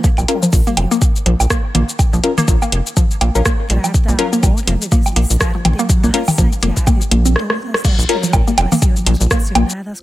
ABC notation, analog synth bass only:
X:1
M:4/4
L:1/16
Q:"Swing 16ths" 1/4=123
K:Bbm
V:1 name="Analog synth bass" clef=bass
z B,,, z2 B,,, z F,,, z3 B,,, B,,, z2 B,,, z | z B,,, z2 B,,, z F,,, z3 B,,, B,,, z2 B,,, z | z B,,, z2 B,,, z F,,, z3 B,,, B,,, z2 B,,, z | z B,,, z2 B,,, z F,,, z3 B,,,2 z4 |
z B,,, z2 B,,, z F,,, z3 B,,, B,,, z2 B,,, z |]